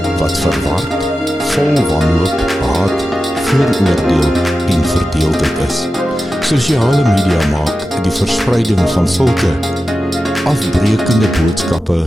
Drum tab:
HH |x-x---x-x-x---x-|x-x---x-x-xx--xx|x-x-x-x-x-x-x-x-|x-x-x-x-x-x-x-x-|
TB |x-xxxxxxx-xxx-xx|x-xxxxxxx-xxx-xx|x-xxxxxxx-xxx-xx|x-xxxxxxx-xxx-xx|
CP |----x-------x---|----x------xx---|----x-------x---|----x------xx---|
SD |---o---------o--|------o-----o--o|---o---------o--|------o------o--|

HH |x-x-x-x-x-x---x-|x-x---x-x-xx-xx-|
TB |x-xxxxxxx-xxx-xx|x-xxxxxxxxxxxxxx|
CP |----x-------x---|----x------xx---|
SD |---o-------oo---|------o-o--o----|